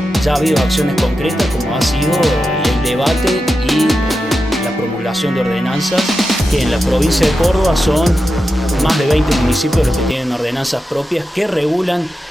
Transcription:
Already playing: G2 E3 F#3 E4 B4, riser
0.15 kick, snare, closed hi-hat
0.35 F#3, open hi-hat
0.46 G5, shaker
0.56 kick, snare, closed hi-hat
0.77 closed hi-hat, shaker
0.98 kick, snare, closed hi-hat
1.19 E3
1.30 shaker
1.40 kick, snare, closed hi-hat
1.50 shaker
1.60 D3, closed hi-hat
1.81 kick, snare, closed hi-hat
2.02 open hi-hat
2.13 shaker
2.23 kick, snare, closed hi-hat
2.44 closed hi-hat
2.65 kick, snare, closed hi-hat
2.85 shaker
3.06 G3 B3, kick, snare, closed hi-hat
3.17 shaker
3.27 snare, closed hi-hat
3.48 kick, snare, closed hi-hat
3.59 F#5
3.69 A3, snare, open hi-hat
3.79 shaker
3.90 kick, snare, closed hi-hat
4.10 snare, closed hi-hat, shaker
4.31 kick, snare, closed hi-hat
4.52 G3, snare
4.63 shaker
4.94 F#3
5.56 reverse cymbal
5.98 snare
6.09 snare
6.19 snare
6.30 snare
6.40 E1 E4, kick, closed hi-hat, crash, impact
6.50 shaker
6.60 B1 B4, closed hi-hat
6.81 closed hi-hat
7.02 A#1, open hi-hat
7.11 G5, shaker
7.23 E1, snare, closed hi-hat
7.44 kick, closed hi-hat, shaker
7.65 closed hi-hat
7.85 B1
7.96 shaker
8.06 kick, closed hi-hat
8.17 shaker
8.27 B1, closed hi-hat
8.38 kick
8.48 closed hi-hat
8.69 open hi-hat
8.79 shaker
8.90 snare, closed hi-hat
9.10 F#1, kick, closed hi-hat
9.31 snare, closed hi-hat
9.52 shaker
9.73 E1, kick, closed hi-hat
9.84 shaker
9.94 B1, closed hi-hat

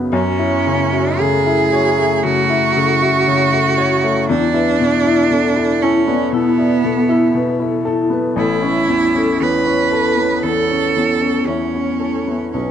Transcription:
Already playing: F#2 C#3 B3 C#4 F#4 B4
0.12 F#2 A3 C#4 E4 F#4
0.39 E4 C#5
0.67 C#3
0.93 E4 F#4
1.18 C#3 G#4 A4
1.46 E4 A4
1.72 F#4 C#5
1.97 A3 E5
2.23 C#3 F#4
2.50 E4 E5
2.76 C#3 A4
3.01 E4 F#4
3.27 C#3 C#5
3.52 E4 A4
3.78 F#4 C#5
4.04 A3 C#5
4.29 E2 B3 D4 E4 A4
4.54 E4 B4
4.80 B2
5.04 E4
5.31 B2
5.56 E4 A4
5.82 C#4 E4 A4
6.07 B3 D5
6.32 B2 B3 E4
6.58 E4 D5
6.84 B2 A4
7.09 E4
7.34 B2 B4
7.60 E4 A4
7.85 E4 A4
8.10 B3 B4
8.36 A1 B3 E4 A4 C#5
8.62 C#4 E5
8.88 E2
9.15 C#4 A4
9.41 E2 B4 C#5
9.66 C#4 C#5
9.91 A4
10.17 B3 A5
10.43 E2 A4
10.70 C#4 A5
10.96 E2 C#5
11.21 C#4 A4
11.47 E2 C#4 E5
11.74 C#4 C#5
12.00 A4
12.27 B3 E5
12.53 B1 B3 C#4 F#4 B4 C#5

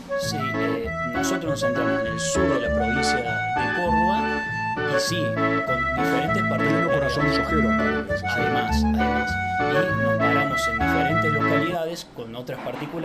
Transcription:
0.10 C#5
0.23 A1
0.31 F#5
0.39 E5
0.54 C#4 E4 A4
0.83 E2 E5
1.14 E2 C#4 E4 F#4 F#5
1.31 E5
1.44 A1 C#5
1.61 C#5
1.75 C#4 E4 F#4
2.05 E2
2.35 E2 C#4 E4 A4
2.50 D5
2.65 D2
2.80 F#5
2.95 D4 F#4 A4
3.25 A1 F#5
3.56 A1 D4 F#4 G#4 A5
3.85 D2 A5
4.16 D4 F#4 A4
4.46 A1
4.76 A1 D4 F#4 A4
4.92 C#5
5.07 A1
5.36 C#4 E4 A4 E5
5.67 C#2 E5
5.97 E2 C#4 E4 A4 F#5
6.27 A1 E5
6.58 C#4 E4 A4 E5
6.87 C#2 C#5
7.18 C#2 C#4 E4 A4 E5
7.48 D2 E5
7.78 D4 F#4 A4
8.09 F#2 D5
8.24 F#5
8.38 A1 D4 F#4 A4
8.54 F#5
8.69 D2 A5
8.83 G#5
8.98 D4 F#4 B4 F#5
9.14 F#5
9.28 F#2
9.59 A1 D4 F#4 A4
9.74 C#5
9.89 A1
10.19 C#4 E4 A4 E5
10.49 C#2 E5
10.79 E2 C#4 E4 G#4 F#5
11.09 A1 E5
11.40 C#4 E4 A4 E5
11.70 C#2 C#5

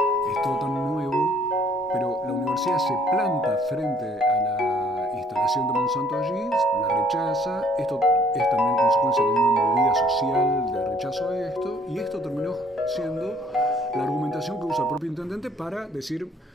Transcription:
Already playing: G#4 B5
0.36 B4 E5 G#5
0.76 B4 E5
1.12 F#4 A#5
1.51 C#5 F#5
1.90 C#5 F#5
2.27 C#4
2.47 B5
2.66 C#5 F#5 A#5
2.86 G#5
3.07 C#5 F#5
3.25 E5
3.43 B4 D#5
3.83 D#5 F#5
4.21 D#5 F#5
4.59 F#4 G#5
4.97 D#5 F#5
5.35 D#5 F#5 A#5
5.75 B4 B5
6.13 C#5 E5
6.52 C#5 E5 A#5
6.89 B4 G#5
7.27 C#5 E5
7.62 C#5 E5
8.02 A#4 F#5
8.40 C#5 G#5
8.58 B5
8.78 C#5 A#5
9.17 G#4 B5
9.36 A#5
9.56 B4 E5 G#5
9.77 F#5
9.96 B4 E5
10.35 F#4 F#5
10.75 B4 C#5
11.16 B4 C#5
11.56 F#4
11.97 A#4 C#5
12.38 A#4 C#5
12.78 B4 D#5
13.16 B4 D#5
13.54 B4 D#5 F#5
13.93 F#4 G#5
14.31 B4 D#5
14.70 B4 D#5 A#5

